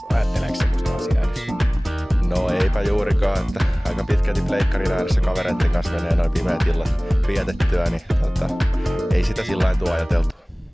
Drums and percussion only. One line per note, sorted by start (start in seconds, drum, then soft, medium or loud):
0.10 kick loud
0.10 closed hi-hat medium
0.10 crash loud
0.10 tambourine medium
0.10 shaker soft
0.23 closed hi-hat soft
0.23 tambourine soft
0.23 shaker soft
0.36 open hi-hat loud
0.36 shaker medium
0.48 closed hi-hat soft
0.48 tambourine medium
0.48 shaker soft
0.61 kick loud
0.61 clap loud
0.61 closed hi-hat medium
0.61 shaker soft
0.73 closed hi-hat soft
0.73 tambourine soft
0.73 shaker soft
0.86 open hi-hat loud
0.86 shaker medium
0.98 closed hi-hat soft
0.98 tambourine medium
0.98 high conga loud
0.98 shaker soft
1.10 kick loud
1.10 closed hi-hat medium
1.10 tambourine medium
1.10 low conga medium
1.10 shaker soft
1.23 closed hi-hat soft
1.23 tambourine soft
1.23 shaker soft
1.36 open hi-hat loud
1.36 shaker medium
1.48 closed hi-hat soft
1.48 tambourine medium
1.48 high conga medium
1.48 low conga loud
1.48 shaker soft
1.61 kick loud
1.61 clap loud
1.61 closed hi-hat medium
1.61 shaker soft
1.73 closed hi-hat soft
1.73 tambourine soft
1.73 shaker soft
1.85 open hi-hat loud
1.85 shaker medium
1.98 closed hi-hat soft
1.98 tambourine medium
1.98 shaker soft
2.10 kick loud
2.10 closed hi-hat medium
2.10 tambourine medium
2.10 shaker soft
2.23 closed hi-hat soft
2.23 tambourine soft
2.23 shaker soft
2.35 open hi-hat loud
2.35 shaker medium
2.48 closed hi-hat soft
2.48 tambourine medium
2.48 shaker soft
2.61 kick loud
2.61 clap loud
2.61 closed hi-hat medium
2.61 shaker soft
2.73 closed hi-hat soft
2.73 tambourine soft
2.73 shaker soft
2.86 kick medium
2.86 open hi-hat loud
2.86 shaker medium
2.98 closed hi-hat soft
2.98 tambourine medium
2.98 high conga medium
2.98 shaker soft
3.10 kick loud
3.10 closed hi-hat medium
3.10 tambourine medium
3.10 low conga medium
3.10 shaker soft
3.23 clap soft
3.23 closed hi-hat soft
3.23 tambourine soft
3.23 shaker soft
3.35 open hi-hat loud
3.35 shaker medium
3.48 closed hi-hat soft
3.48 tambourine medium
3.48 high conga loud
3.48 low conga loud
3.48 shaker soft
3.60 kick loud
3.60 clap loud
3.60 closed hi-hat medium
3.60 shaker soft
3.73 closed hi-hat soft
3.73 tambourine soft
3.73 shaker soft
3.85 open hi-hat loud
3.85 high conga medium
3.85 shaker medium
3.98 closed hi-hat soft
3.98 tambourine medium
3.98 shaker soft
4.10 kick loud
4.10 closed hi-hat medium
4.10 shaker soft
4.23 closed hi-hat soft
4.23 tambourine soft
4.23 shaker soft
4.35 open hi-hat loud
4.35 shaker medium
4.48 closed hi-hat soft
4.48 tambourine medium
4.48 shaker soft
4.60 kick loud
4.60 clap loud
4.60 closed hi-hat medium
4.60 shaker soft
4.73 closed hi-hat soft
4.73 tambourine soft
4.73 shaker soft
4.85 open hi-hat loud
4.85 shaker medium
4.98 closed hi-hat soft
4.98 tambourine medium
4.98 high conga loud
4.98 shaker soft
5.10 kick loud
5.10 closed hi-hat medium
5.10 tambourine medium
5.10 low conga medium
5.10 shaker soft
5.23 closed hi-hat soft
5.23 tambourine soft
5.23 shaker soft
5.36 open hi-hat loud
5.36 shaker medium
5.48 closed hi-hat soft
5.48 tambourine medium
5.48 high conga loud
5.48 low conga loud
5.48 shaker soft
5.60 kick loud
5.60 clap loud
5.60 closed hi-hat medium
5.60 tambourine medium
5.60 shaker soft
5.73 closed hi-hat soft
5.73 tambourine soft
5.73 shaker soft
5.86 open hi-hat loud
5.86 shaker medium
5.98 closed hi-hat soft
5.98 tambourine medium
5.98 shaker soft
6.11 kick loud
6.11 closed hi-hat medium
6.11 tambourine medium
6.11 shaker soft
6.23 closed hi-hat soft
6.23 tambourine soft
6.23 shaker soft
6.36 open hi-hat loud
6.36 shaker medium
6.49 closed hi-hat soft
6.49 tambourine medium
6.49 shaker soft
6.61 kick loud
6.61 clap loud
6.61 closed hi-hat medium
6.61 shaker soft
6.73 closed hi-hat soft
6.73 tambourine soft
6.73 shaker soft
6.86 kick medium
6.86 open hi-hat loud
6.86 shaker medium
6.98 closed hi-hat soft
6.98 tambourine medium
6.98 high conga medium
6.98 shaker soft
7.10 kick loud
7.10 closed hi-hat medium
7.10 tambourine medium
7.10 low conga medium
7.10 shaker soft
7.24 clap soft
7.24 closed hi-hat soft
7.24 tambourine soft
7.24 shaker soft
7.36 open hi-hat loud
7.36 shaker medium
7.48 closed hi-hat soft
7.48 tambourine medium
7.48 high conga loud
7.48 low conga medium
7.48 shaker soft
7.61 kick loud
7.61 clap loud
7.61 closed hi-hat medium
7.61 shaker soft
7.74 closed hi-hat soft
7.74 tambourine soft
7.74 shaker soft
7.86 open hi-hat loud
7.86 high conga medium
7.86 shaker medium
7.97 closed hi-hat soft
7.97 tambourine medium
7.97 shaker soft
8.10 kick loud
8.10 closed hi-hat medium
8.10 tambourine medium
8.10 shaker soft
8.24 closed hi-hat soft
8.24 tambourine soft
8.24 shaker soft
8.36 open hi-hat loud
8.36 shaker medium
8.48 closed hi-hat soft
8.48 tambourine medium
8.48 shaker soft
8.61 kick loud
8.61 clap loud
8.61 closed hi-hat medium
8.61 shaker soft
8.73 closed hi-hat soft
8.73 tambourine soft
8.73 shaker soft
8.86 open hi-hat loud
8.86 shaker medium
8.98 closed hi-hat soft
8.98 tambourine medium
8.98 high conga loud
8.98 shaker soft
9.10 kick loud
9.10 closed hi-hat medium
9.10 tambourine medium
9.10 low conga medium
9.10 shaker soft
9.23 closed hi-hat soft
9.23 tambourine soft
9.23 shaker soft
9.36 open hi-hat loud
9.36 shaker medium
9.48 closed hi-hat soft
9.48 tambourine medium
9.48 high conga medium
9.48 low conga medium
9.48 shaker soft
9.61 kick loud
9.61 clap loud
9.61 closed hi-hat medium
9.61 shaker soft
9.74 closed hi-hat soft
9.74 tambourine soft
9.74 shaker soft
9.86 open hi-hat loud
9.86 shaker medium
9.99 closed hi-hat soft
9.99 tambourine medium
9.99 shaker soft
10.11 kick loud
10.11 closed hi-hat medium
10.11 tambourine medium
10.11 shaker soft
10.24 closed hi-hat soft
10.24 tambourine soft
10.24 shaker soft